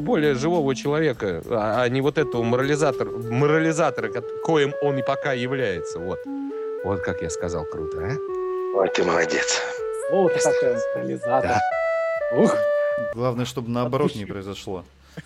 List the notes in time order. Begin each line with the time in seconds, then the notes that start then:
Already playing: D4
0.09 A3
2.19 F#4
2.72 G4
3.23 A4
3.48 C#5
3.74 B4
3.99 G4
4.22 A4
4.71 C#5
5.24 B4
5.75 A4
5.99 B4
6.25 C#4
6.51 A4
6.79 B4
7.29 A4
7.79 G4
8.28 F#4
8.82 B4
9.79 A4
10.02 C#5
10.27 B4
10.74 C#5
11.23 D5
11.47 F#5
11.71 E5
12.21 D5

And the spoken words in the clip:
более живого человека, а, а не вот этого морализатор, морализатора, ко- коим он и пока является, вот. Вот как я сказал, круто, а? Ой, ты молодец. Слово-то такое. Парализатор. Ух, Главное, чтобы наоборот не произошло.